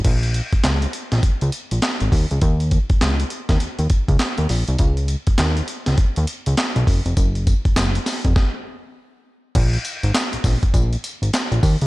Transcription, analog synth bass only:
X:1
M:4/4
L:1/16
Q:"Swing 16ths" 1/4=101
K:Abmix
V:1 name="Analog synth bass" clef=bass
B,,,3 z D,,2 z B,,, z D,, z B,,, z A,,, E,, D,, | E,,3 z D,,2 z E,, E,, E,, z D,, z E,, B,,, C,, | D,,3 z E,,2 z D,, z E,, z D,, z _C,, G,,, F,,, | G,,,3 z G,,,2 z F,,, z8 |
B,,,2 z A,,, z B,,, B,,, z B,,,2 z A,,, z B,,, E,, D,, |]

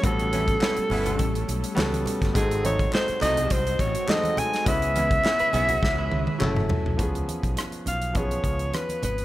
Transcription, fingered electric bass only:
X:1
M:4/4
L:1/16
Q:"Swing 16ths" 1/4=104
K:C#phr
V:1 name="Fingered electric bass" clef=bass
A,,,4 z2 =G,,,2 A,,,2 B,,, z C,,2 z F,,, | G,,,4 z2 ^B,,,2 B,,,2 A,,, z4 z | C,,4 z2 B,,,2 C,,2 C,, z F,,,2 z B,,, | C,,2 z B,,, z2 B,,,4 C,,2 z2 G,,,2 |]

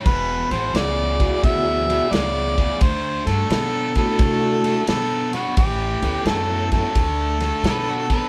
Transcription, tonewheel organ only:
X:1
M:4/4
L:1/8
Q:"Swing" 1/4=87
K:D
V:1 name="Tonewheel organ"
z3 [B,EF^Gd]3 z2 | z3 [A,DEFA]3 z2 | z [B,CEAg]3 z4 |]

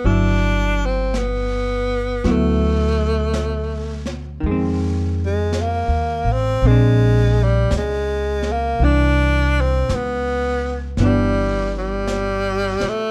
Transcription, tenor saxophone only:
X:1
M:4/4
L:1/16
Q:"Swing" 1/4=55
K:G
V:1 name="Tenor saxophone"
D2 C2 B,4 A,6 z2 | z2 _A,2 _B,2 C2 A,2 G,2 A,2 B,2 | D2 C2 B,3 z G,2 G,4 A,2 |]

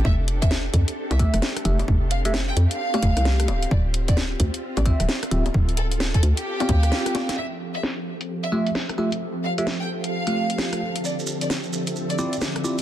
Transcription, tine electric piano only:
X:1
M:4/4
L:1/16
Q:"Swing 16ths" 1/4=131
K:F
V:1 name="Tine electric piano"
z8 z2 [A,Ge] z3 [A,Ge] z | z3 [A,Ge] z4 z [A,Gf]4- [A,Gf] z2 | z8 z2 [CFGe] z3 [CFGe] z | z8 z [CFGf]6- [CFGf] |
z8 z2 [A,FGe] z3 [A,FGe] z | z3 [A,FGe] z4 z [A,FGf]4- [A,FGf] z2 | z8 z2 [CEFGd] z3 [CEFGd] z |]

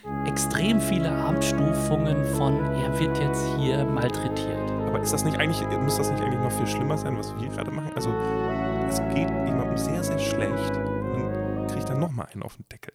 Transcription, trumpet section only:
X:1
M:4/4
L:1/8
Q:1/4=60
K:C#m
V:1 name="Trumpet section"
C4 E2 F E | D2 ^B, E D2 B, D | F2 C2 E2 D2 |]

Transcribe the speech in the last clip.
extrem viele Abstufungen von, er wird jetzt hier malträtiert. Aber ist das nicht eigentlich, müsste das nicht eigentlich noch viel schlimmer sein, was wir gerade machen? Also es geht jemandem sehr, sehr schlecht und dann kriegt er nochmal einen auf den Deckel.